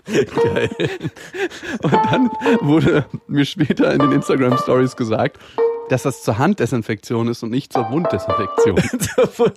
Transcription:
Already playing: A#4
0.37 A#4
1.94 A4
2.46 A#4
4.00 D5
4.51 D5
5.21 A#4
5.58 A#4
6.03 A4
7.75 G5
8.05 E5
8.30 D5
8.58 A#4

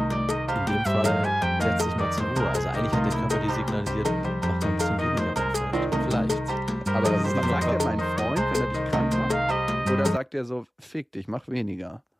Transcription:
Already playing: C2 D#3 D#4 D#5
0.10 D5, cowbell, high conga, low agogo
0.29 D#3 D#4 D#5, cowbell, high conga, low agogo, maracas
0.48 G3 G4 C5 F5, high conga, low agogo, maracas
0.67 G5, cowbell, high conga, maracas
0.85 G2 G3 G4 C5 E5, low agogo, maracas
1.04 D#3 D#4 D#5 F5, cowbell, high conga, low conga, low agogo, maracas
1.23 G3 G4 C5 G#5, high conga, maracas
1.41 F2 G3 G4 C5 G5, cowbell, high conga, low agogo, maracas
1.59 D#3 D#4 D#5 F5, cowbell, high conga, maracas
1.79 D#5, cowbell, high conga, low agogo, maracas
1.98 D#3 D#4 D5 D#5, high conga, maracas
2.17 C5, cowbell, high conga, low agogo, maracas
2.36 C2 G#3 G#4 A#4 C5, cowbell, high conga, low agogo, maracas
2.54 G#4, cowbell, high conga, maracas
2.73 D#3 D#4 G4 D#5, high conga, maracas
2.92 C2 D#3 D#4 F4 D#5, cowbell, high conga, low agogo, maracas
3.11 E4, cowbell, high conga, low agogo, maracas
3.30 D#3 D#4 D#5, cowbell, high conga, low agogo, maracas
3.48 G3 G4 C5, high conga, low agogo, maracas
3.68 cowbell, high conga, maracas
3.86 C2 G3 G4 C5, high conga, low agogo, maracas
4.05 D#3 D#4 D#5, cowbell, high conga, low conga, low agogo, maracas
4.23 G3 G4 C5, high conga, low conga, maracas
4.42 F2 G3 G4 C5, cowbell, high conga, low agogo, maracas
4.61 D#3 D#4 D#5, cowbell, maracas
4.79 F5, cowbell, high conga, low agogo, maracas
4.98 D#3 D#4 D#5, high conga, maracas
5.17 C5, cowbell, high conga, low agogo, maracas
5.36 C2 G#3 G#4 A#4 C5, cowbell, high conga, low agogo, maracas
5.54 G#4, cowbell, high conga, maracas
5.73 D#3 C4 D#4 D#5, high conga, high timbale, maracas
5.92 C2 D#3 D#4 D#5, cowbell, high conga, low timbale, low agogo, maracas
6.11 cowbell, high conga, low timbale, low agogo, maracas
6.30 D#3 D#4 D#5, cowbell, high conga, low agogo, maracas
6.48 G3 G4 C5, high conga, low agogo, maracas
6.68 cowbell, high conga, maracas
6.86 G2 G3 G4 A#4 C5, high conga, low agogo, maracas
7.05 D#3 D#4 D#5, cowbell, high conga, low conga, low agogo, maracas
7.24 G3 G4 C5, high conga, maracas
7.42 F2 G3 G4 C5, cowbell, high conga, low agogo, maracas
7.61 D#3 D#4 D#5, cowbell, maracas
7.80 cowbell, high conga, low agogo, maracas
7.98 D#3 D#4 C5 D#5, high conga, maracas
8.18 D#5, cowbell, high conga, low agogo, maracas
8.36 C2 G#3 G#4 C5, cowbell, high conga, low agogo, maracas
8.55 cowbell, high conga, maracas
8.74 D#3 D#4 D#5, high conga, maracas
8.92 C2 D#3 D#4 D#5, cowbell, high conga, low timbale, low agogo, maracas
9.11 C5, cowbell, high conga, low agogo, maracas
9.29 D#3 D#4 D#5 F5, cowbell, high conga, low agogo, maracas
9.48 G3 G4 C5 D#5, high conga, low agogo, maracas
9.68 cowbell, high conga, maracas
9.85 G2 G3 G4 C5, high conga, low agogo, maracas
10.05 D#3 D#4 D#5, cowbell, high conga, low conga, low agogo, maracas

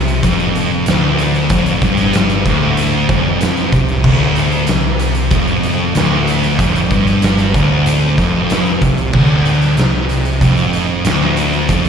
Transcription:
Already playing: C2 C3
0.08 closed hi-hat
0.23 F1 F2, kick, closed hi-hat
0.40 closed hi-hat
0.55 closed hi-hat
0.86 D1 D2, snare, closed hi-hat
1.18 closed hi-hat
1.34 snare, closed hi-hat
1.50 F1 F2, kick, closed hi-hat
1.66 closed hi-hat
1.82 G1 G2, kick, closed hi-hat
1.97 snare, closed hi-hat
2.13 snare, closed hi-hat
2.29 closed hi-hat
2.46 D1 D2, kick, closed hi-hat
2.77 closed hi-hat
3.09 F1 F2, kick, closed hi-hat
3.41 snare, closed hi-hat
3.57 closed hi-hat
3.73 C2 C3, kick, snare, closed hi-hat
3.88 snare, closed hi-hat
4.04 D1 D2, kick, crash
4.36 closed hi-hat
4.52 closed hi-hat
4.67 C2 C3, snare, closed hi-hat
4.99 closed hi-hat
5.15 closed hi-hat
5.31 F1 F2, kick, closed hi-hat
5.48 closed hi-hat
5.63 closed hi-hat
5.95 D1 D2, snare, closed hi-hat
6.27 closed hi-hat
6.43 snare, closed hi-hat
6.59 F1 F2, kick, closed hi-hat
6.76 closed hi-hat
6.90 G1 G2, kick, closed hi-hat
7.07 snare, closed hi-hat
7.22 snare, closed hi-hat
7.38 closed hi-hat
7.54 D1 D2, kick, closed hi-hat
7.86 closed hi-hat
8.18 F1 F2, kick, closed hi-hat
8.50 snare, closed hi-hat
8.65 closed hi-hat
8.81 C2 C3, kick, closed hi-hat
8.98 closed hi-hat
9.13 D1 D2, kick, crash
9.45 closed hi-hat
9.62 snare, closed hi-hat
9.77 C2 C3, snare, closed hi-hat
10.09 closed hi-hat
10.25 closed hi-hat
10.41 F1 F2, kick, closed hi-hat
10.57 closed hi-hat
10.73 closed hi-hat
11.05 D1 D2, snare, closed hi-hat
11.37 closed hi-hat
11.53 closed hi-hat
11.69 F1 F2, kick, closed hi-hat
11.85 closed hi-hat

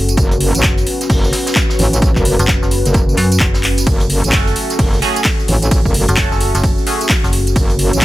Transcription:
Already playing: F#1 C#4 F#4 A4
0.09 closed hi-hat, tambourine
0.17 F#1 B4, kick, closed hi-hat, tambourine, shaker
0.31 closed hi-hat, tambourine
0.40 open hi-hat, shaker
0.55 A1, closed hi-hat, tambourine
0.63 F#1, kick, snare, clap, closed hi-hat, shaker
0.77 closed hi-hat, tambourine
0.86 open hi-hat, shaker
1.01 snare, closed hi-hat, tambourine
1.09 F#1, kick, closed hi-hat, open hi-hat, tambourine
1.24 tambourine
1.33 snare, open hi-hat, shaker
1.46 snare, closed hi-hat, tambourine, shaker
1.55 kick, snare, clap, closed hi-hat, tambourine, shaker
1.70 snare, tambourine, shaker
1.79 A1, open hi-hat, shaker
1.93 closed hi-hat, tambourine
2.02 kick, closed hi-hat, tambourine, shaker
2.16 F#1, kick, clap, tambourine
2.25 open hi-hat, shaker
2.39 F#1, closed hi-hat, tambourine
2.48 kick, snare, clap, closed hi-hat, tambourine, shaker
2.62 F#1, snare, tambourine
2.71 open hi-hat, shaker
2.85 F#1, snare, closed hi-hat, tambourine
2.94 kick, closed hi-hat, tambourine, shaker
3.09 tambourine
3.17 F#2, snare, open hi-hat, shaker
3.32 closed hi-hat, tambourine
3.40 F#1, kick, clap, closed hi-hat, shaker
3.54 snare, tambourine, shaker
3.64 clap, open hi-hat
3.78 closed hi-hat, tambourine, shaker
3.86 F#1 A4, kick, closed hi-hat, ride, shaker
4.00 closed hi-hat, tambourine
4.10 open hi-hat, shaker
4.24 A1, closed hi-hat, tambourine
4.32 F#1 A3 C#4 F#4 A4, kick, snare, clap, closed hi-hat, ride, shaker
4.47 closed hi-hat, tambourine
4.56 open hi-hat, shaker
4.70 snare, closed hi-hat, tambourine
4.79 F#1, kick, closed hi-hat, open hi-hat, ride, tambourine
4.94 tambourine
5.02 A3 C#4 F#4 G#4, snare, open hi-hat, shaker
5.16 closed hi-hat, tambourine
5.25 kick, snare, clap, closed hi-hat, ride, tambourine, shaker
5.40 tambourine
5.48 A1, open hi-hat, shaker
5.62 closed hi-hat, tambourine
5.71 kick, closed hi-hat, ride, tambourine, shaker
5.85 F#1, kick, tambourine
5.94 open hi-hat, shaker
6.08 F#1, closed hi-hat, tambourine
6.17 A3 C#4 F#4 A4, kick, snare, clap, closed hi-hat, ride, tambourine, shaker
6.32 F#1, snare, tambourine
6.40 open hi-hat, shaker
6.54 F#1, snare, closed hi-hat, tambourine
6.64 kick, closed hi-hat, ride, tambourine, shaker
6.78 tambourine
6.87 A3 C#4 F#4 G#4, open hi-hat, shaker
7.01 closed hi-hat, tambourine
7.09 kick, snare, clap, closed hi-hat, ride, shaker
7.24 F#1, closed hi-hat, tambourine
7.32 open hi-hat, shaker
7.47 closed hi-hat, tambourine
7.56 F#1 C#5, kick, closed hi-hat, ride, tambourine, shaker
7.69 closed hi-hat, tambourine
7.79 open hi-hat, shaker
7.93 A1, closed hi-hat, tambourine
8.01 clap, shaker

